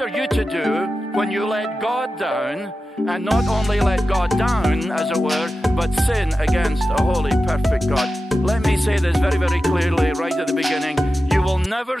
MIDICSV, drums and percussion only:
0, 0, Header, 1, 2, 480
1, 0, Start_track
1, 0, Tempo, 666667
1, 464, Time_signature, 4, 2, 24, 8
1, 8394, End_track
2, 0, Start_track
2, 0, Title_t, "Drums"
2, 223, Note_on_c, 9, 36, 99
2, 225, Note_on_c, 9, 37, 93
2, 295, Note_off_c, 9, 36, 0
2, 297, Note_off_c, 9, 37, 0
2, 2382, Note_on_c, 9, 82, 83
2, 2384, Note_off_c, 9, 82, 0
2, 2384, Note_on_c, 9, 36, 127
2, 2384, Note_on_c, 9, 49, 106
2, 2384, Note_on_c, 9, 82, 91
2, 2456, Note_off_c, 9, 36, 0
2, 2456, Note_off_c, 9, 49, 0
2, 2456, Note_off_c, 9, 82, 0
2, 2504, Note_on_c, 9, 82, 59
2, 2505, Note_off_c, 9, 82, 0
2, 2505, Note_on_c, 9, 82, 56
2, 2577, Note_off_c, 9, 82, 0
2, 2623, Note_on_c, 9, 42, 65
2, 2623, Note_on_c, 9, 82, 46
2, 2625, Note_off_c, 9, 82, 0
2, 2625, Note_on_c, 9, 82, 50
2, 2695, Note_off_c, 9, 42, 0
2, 2697, Note_off_c, 9, 82, 0
2, 2744, Note_on_c, 9, 82, 78
2, 2745, Note_on_c, 9, 36, 95
2, 2816, Note_off_c, 9, 82, 0
2, 2817, Note_off_c, 9, 36, 0
2, 2862, Note_on_c, 9, 82, 82
2, 2865, Note_off_c, 9, 82, 0
2, 2865, Note_on_c, 9, 82, 80
2, 2866, Note_on_c, 9, 37, 101
2, 2937, Note_off_c, 9, 82, 0
2, 2938, Note_off_c, 9, 37, 0
2, 2982, Note_on_c, 9, 82, 52
2, 2985, Note_off_c, 9, 82, 0
2, 2985, Note_on_c, 9, 82, 54
2, 3057, Note_off_c, 9, 82, 0
2, 3103, Note_on_c, 9, 42, 95
2, 3103, Note_on_c, 9, 82, 66
2, 3104, Note_on_c, 9, 37, 105
2, 3175, Note_off_c, 9, 42, 0
2, 3175, Note_off_c, 9, 82, 0
2, 3176, Note_off_c, 9, 37, 0
2, 3223, Note_on_c, 9, 82, 78
2, 3225, Note_off_c, 9, 82, 0
2, 3225, Note_on_c, 9, 82, 77
2, 3297, Note_off_c, 9, 82, 0
2, 3344, Note_on_c, 9, 36, 101
2, 3344, Note_on_c, 9, 82, 69
2, 3416, Note_off_c, 9, 36, 0
2, 3416, Note_off_c, 9, 82, 0
2, 3464, Note_on_c, 9, 82, 56
2, 3466, Note_off_c, 9, 82, 0
2, 3466, Note_on_c, 9, 82, 59
2, 3538, Note_off_c, 9, 82, 0
2, 3585, Note_on_c, 9, 42, 68
2, 3585, Note_on_c, 9, 82, 50
2, 3657, Note_off_c, 9, 42, 0
2, 3657, Note_off_c, 9, 82, 0
2, 3704, Note_on_c, 9, 82, 95
2, 3705, Note_off_c, 9, 82, 0
2, 3705, Note_on_c, 9, 82, 78
2, 3777, Note_off_c, 9, 82, 0
2, 3820, Note_on_c, 9, 82, 74
2, 3822, Note_on_c, 9, 39, 100
2, 3824, Note_off_c, 9, 82, 0
2, 3824, Note_on_c, 9, 82, 79
2, 3894, Note_off_c, 9, 39, 0
2, 3896, Note_off_c, 9, 82, 0
2, 3943, Note_on_c, 9, 82, 56
2, 3945, Note_off_c, 9, 82, 0
2, 3945, Note_on_c, 9, 82, 50
2, 4017, Note_off_c, 9, 82, 0
2, 4063, Note_on_c, 9, 36, 98
2, 4065, Note_on_c, 9, 37, 95
2, 4065, Note_on_c, 9, 42, 71
2, 4065, Note_on_c, 9, 82, 50
2, 4135, Note_off_c, 9, 36, 0
2, 4137, Note_off_c, 9, 37, 0
2, 4137, Note_off_c, 9, 42, 0
2, 4137, Note_off_c, 9, 82, 0
2, 4184, Note_on_c, 9, 82, 76
2, 4185, Note_off_c, 9, 82, 0
2, 4185, Note_on_c, 9, 82, 81
2, 4257, Note_off_c, 9, 82, 0
2, 4302, Note_on_c, 9, 82, 88
2, 4304, Note_off_c, 9, 82, 0
2, 4304, Note_on_c, 9, 36, 127
2, 4304, Note_on_c, 9, 82, 91
2, 4376, Note_off_c, 9, 36, 0
2, 4376, Note_off_c, 9, 82, 0
2, 4424, Note_on_c, 9, 82, 60
2, 4425, Note_off_c, 9, 82, 0
2, 4425, Note_on_c, 9, 82, 59
2, 4497, Note_off_c, 9, 82, 0
2, 4544, Note_on_c, 9, 42, 66
2, 4544, Note_on_c, 9, 82, 47
2, 4546, Note_off_c, 9, 82, 0
2, 4546, Note_on_c, 9, 82, 51
2, 4616, Note_off_c, 9, 42, 0
2, 4618, Note_off_c, 9, 82, 0
2, 4665, Note_on_c, 9, 82, 76
2, 4666, Note_on_c, 9, 36, 93
2, 4737, Note_off_c, 9, 82, 0
2, 4738, Note_off_c, 9, 36, 0
2, 4784, Note_on_c, 9, 82, 80
2, 4786, Note_off_c, 9, 82, 0
2, 4786, Note_on_c, 9, 82, 77
2, 4787, Note_on_c, 9, 37, 101
2, 4858, Note_off_c, 9, 82, 0
2, 4859, Note_off_c, 9, 37, 0
2, 4903, Note_on_c, 9, 82, 53
2, 4905, Note_off_c, 9, 82, 0
2, 4905, Note_on_c, 9, 82, 55
2, 4977, Note_off_c, 9, 82, 0
2, 5023, Note_on_c, 9, 42, 94
2, 5023, Note_on_c, 9, 82, 66
2, 5026, Note_on_c, 9, 36, 101
2, 5095, Note_off_c, 9, 42, 0
2, 5095, Note_off_c, 9, 82, 0
2, 5098, Note_off_c, 9, 36, 0
2, 5144, Note_on_c, 9, 82, 77
2, 5145, Note_off_c, 9, 82, 0
2, 5145, Note_on_c, 9, 82, 73
2, 5217, Note_off_c, 9, 82, 0
2, 5263, Note_on_c, 9, 82, 69
2, 5264, Note_on_c, 9, 36, 98
2, 5265, Note_off_c, 9, 82, 0
2, 5265, Note_on_c, 9, 82, 75
2, 5336, Note_off_c, 9, 36, 0
2, 5337, Note_off_c, 9, 82, 0
2, 5385, Note_on_c, 9, 82, 58
2, 5386, Note_off_c, 9, 82, 0
2, 5386, Note_on_c, 9, 82, 60
2, 5458, Note_off_c, 9, 82, 0
2, 5505, Note_on_c, 9, 36, 92
2, 5505, Note_on_c, 9, 42, 69
2, 5505, Note_on_c, 9, 82, 47
2, 5577, Note_off_c, 9, 36, 0
2, 5577, Note_off_c, 9, 42, 0
2, 5577, Note_off_c, 9, 82, 0
2, 5625, Note_on_c, 9, 82, 95
2, 5626, Note_off_c, 9, 82, 0
2, 5626, Note_on_c, 9, 82, 78
2, 5698, Note_off_c, 9, 82, 0
2, 5741, Note_on_c, 9, 82, 73
2, 5743, Note_on_c, 9, 39, 103
2, 5744, Note_off_c, 9, 82, 0
2, 5744, Note_on_c, 9, 82, 78
2, 5815, Note_off_c, 9, 39, 0
2, 5816, Note_off_c, 9, 82, 0
2, 5862, Note_on_c, 9, 82, 57
2, 5865, Note_off_c, 9, 82, 0
2, 5865, Note_on_c, 9, 82, 51
2, 5937, Note_off_c, 9, 82, 0
2, 5984, Note_on_c, 9, 42, 75
2, 5984, Note_on_c, 9, 82, 54
2, 5985, Note_off_c, 9, 82, 0
2, 5985, Note_on_c, 9, 37, 103
2, 5985, Note_on_c, 9, 82, 50
2, 6056, Note_off_c, 9, 42, 0
2, 6057, Note_off_c, 9, 37, 0
2, 6057, Note_off_c, 9, 82, 0
2, 6104, Note_on_c, 9, 82, 77
2, 6106, Note_off_c, 9, 82, 0
2, 6106, Note_on_c, 9, 82, 85
2, 6178, Note_off_c, 9, 82, 0
2, 6222, Note_on_c, 9, 82, 88
2, 6224, Note_off_c, 9, 82, 0
2, 6224, Note_on_c, 9, 36, 127
2, 6224, Note_on_c, 9, 82, 89
2, 6296, Note_off_c, 9, 36, 0
2, 6296, Note_off_c, 9, 82, 0
2, 6344, Note_on_c, 9, 82, 58
2, 6345, Note_off_c, 9, 82, 0
2, 6345, Note_on_c, 9, 82, 60
2, 6417, Note_off_c, 9, 82, 0
2, 6463, Note_on_c, 9, 42, 67
2, 6463, Note_on_c, 9, 82, 46
2, 6466, Note_off_c, 9, 82, 0
2, 6466, Note_on_c, 9, 82, 52
2, 6535, Note_off_c, 9, 42, 0
2, 6538, Note_off_c, 9, 82, 0
2, 6585, Note_on_c, 9, 82, 73
2, 6586, Note_on_c, 9, 36, 92
2, 6657, Note_off_c, 9, 82, 0
2, 6658, Note_off_c, 9, 36, 0
2, 6703, Note_on_c, 9, 82, 78
2, 6706, Note_off_c, 9, 82, 0
2, 6706, Note_on_c, 9, 37, 98
2, 6706, Note_on_c, 9, 82, 76
2, 6778, Note_off_c, 9, 37, 0
2, 6778, Note_off_c, 9, 82, 0
2, 6824, Note_on_c, 9, 82, 52
2, 6825, Note_off_c, 9, 82, 0
2, 6825, Note_on_c, 9, 82, 55
2, 6897, Note_off_c, 9, 82, 0
2, 6943, Note_on_c, 9, 42, 95
2, 6943, Note_on_c, 9, 82, 70
2, 6944, Note_on_c, 9, 37, 104
2, 7015, Note_off_c, 9, 42, 0
2, 7015, Note_off_c, 9, 82, 0
2, 7016, Note_off_c, 9, 37, 0
2, 7065, Note_on_c, 9, 82, 75
2, 7137, Note_off_c, 9, 82, 0
2, 7184, Note_on_c, 9, 36, 101
2, 7184, Note_on_c, 9, 82, 68
2, 7186, Note_off_c, 9, 82, 0
2, 7186, Note_on_c, 9, 82, 81
2, 7256, Note_off_c, 9, 36, 0
2, 7258, Note_off_c, 9, 82, 0
2, 7306, Note_on_c, 9, 82, 62
2, 7378, Note_off_c, 9, 82, 0
2, 7425, Note_on_c, 9, 42, 72
2, 7425, Note_on_c, 9, 82, 51
2, 7497, Note_off_c, 9, 42, 0
2, 7497, Note_off_c, 9, 82, 0
2, 7544, Note_on_c, 9, 82, 101
2, 7546, Note_off_c, 9, 82, 0
2, 7546, Note_on_c, 9, 82, 79
2, 7618, Note_off_c, 9, 82, 0
2, 7662, Note_on_c, 9, 39, 100
2, 7662, Note_on_c, 9, 82, 72
2, 7663, Note_off_c, 9, 82, 0
2, 7663, Note_on_c, 9, 82, 76
2, 7734, Note_off_c, 9, 39, 0
2, 7735, Note_off_c, 9, 82, 0
2, 7783, Note_on_c, 9, 82, 57
2, 7784, Note_off_c, 9, 82, 0
2, 7784, Note_on_c, 9, 82, 50
2, 7856, Note_off_c, 9, 82, 0
2, 7903, Note_on_c, 9, 36, 97
2, 7904, Note_on_c, 9, 37, 99
2, 7904, Note_on_c, 9, 42, 76
2, 7904, Note_on_c, 9, 82, 55
2, 7905, Note_off_c, 9, 82, 0
2, 7905, Note_on_c, 9, 82, 50
2, 7975, Note_off_c, 9, 36, 0
2, 7976, Note_off_c, 9, 37, 0
2, 7976, Note_off_c, 9, 42, 0
2, 7977, Note_off_c, 9, 82, 0
2, 8023, Note_on_c, 9, 82, 77
2, 8025, Note_off_c, 9, 82, 0
2, 8025, Note_on_c, 9, 82, 78
2, 8097, Note_off_c, 9, 82, 0
2, 8142, Note_on_c, 9, 82, 89
2, 8143, Note_off_c, 9, 82, 0
2, 8143, Note_on_c, 9, 82, 90
2, 8144, Note_on_c, 9, 36, 125
2, 8215, Note_off_c, 9, 82, 0
2, 8216, Note_off_c, 9, 36, 0
2, 8263, Note_on_c, 9, 82, 60
2, 8265, Note_off_c, 9, 82, 0
2, 8265, Note_on_c, 9, 82, 56
2, 8337, Note_off_c, 9, 82, 0
2, 8394, End_track
0, 0, End_of_file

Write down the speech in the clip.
are you to do when you let God down and not only let God down, as it were, but sin against a holy, perfect God? Let me say this very, very clearly right at the beginning. You will never